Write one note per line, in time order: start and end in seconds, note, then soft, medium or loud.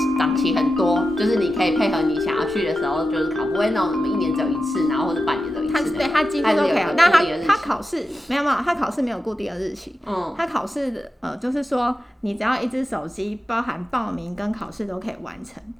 0.16 0.29 C4 medium
0.36 0.49 D4 medium
0.57 0.69 C4 medium
0.77 0.89 D#4 medium
0.96 1.09 F4 medium
1.17 1.30 G4 medium
1.37 1.49 F4 medium
1.56 1.69 D#4 medium
1.76 1.89 F4 medium
1.96 2.09 F4 medium
2.17 2.29 G4 medium
2.36 2.49 A4 medium
2.56 2.68 G4 medium
2.76 2.88 F4 medium
2.96 3.08 D#4 medium
3.16 3.28 F4 medium
3.36 3.48 G4 medium
3.55 3.68 F4 medium
3.76 3.88 D#4 medium
3.94 4.07 C4 medium
4.14 4.27 C4 medium
4.34 4.47 D4 medium
4.55 4.67 C4 soft
4.75 4.87 D#4 medium
4.95 5.08 F4 soft
5.16 5.28 G4 medium
5.36 5.48 F4 soft
5.56 5.69 D#4 medium
5.77 5.90 F4 soft
5.97 6.10 F4 medium
6.18 6.31 G4 soft
6.38 6.52 A4 medium
6.59 6.73 G4 soft
6.82 11.75 F4 soft
6.82 11.79 A4 soft
6.89 11.83 C5 soft
6.89 11.87 F5 soft